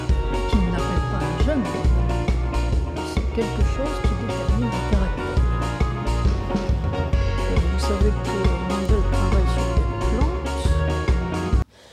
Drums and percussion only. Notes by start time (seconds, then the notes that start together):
0.09 kick, closed hi-hat
0.34 closed hi-hat
0.53 kick, cross-stick, closed hi-hat
0.78 closed hi-hat
0.97 kick, closed hi-hat
1.20 closed hi-hat
1.40 kick, cross-stick, closed hi-hat
1.65 closed hi-hat
1.74 cross-stick
1.84 kick, closed hi-hat
2.09 closed hi-hat
2.28 kick, cross-stick, closed hi-hat
2.54 closed hi-hat
2.72 kick, closed hi-hat
2.96 closed hi-hat
3.17 kick, cross-stick, closed hi-hat
3.41 closed hi-hat
3.60 kick, closed hi-hat
3.85 closed hi-hat
4.04 kick, cross-stick, closed hi-hat
4.29 cross-stick, closed hi-hat
4.49 kick, closed hi-hat
4.72 closed hi-hat
4.93 kick, cross-stick, closed hi-hat
5.17 open hi-hat
5.37 kick, closed hi-hat
5.62 closed hi-hat
5.80 kick, cross-stick, closed hi-hat
6.07 closed hi-hat
6.25 kick, snare
6.55 snare
6.69 kick, mid tom
6.84 floor tom
6.98 floor tom
7.13 kick, crash
7.38 closed hi-hat
7.56 kick, cross-stick, closed hi-hat
7.83 closed hi-hat
8.01 kick, closed hi-hat
8.24 closed hi-hat
8.44 kick, cross-stick, closed hi-hat
8.70 closed hi-hat
8.88 kick, closed hi-hat
9.14 closed hi-hat
9.32 kick, cross-stick, closed hi-hat
9.58 closed hi-hat
9.77 kick, closed hi-hat
10.01 closed hi-hat
10.21 kick, cross-stick, closed hi-hat
10.46 closed hi-hat
10.65 kick, closed hi-hat
10.90 closed hi-hat
11.08 kick, cross-stick, closed hi-hat
11.34 closed hi-hat
11.53 kick, closed hi-hat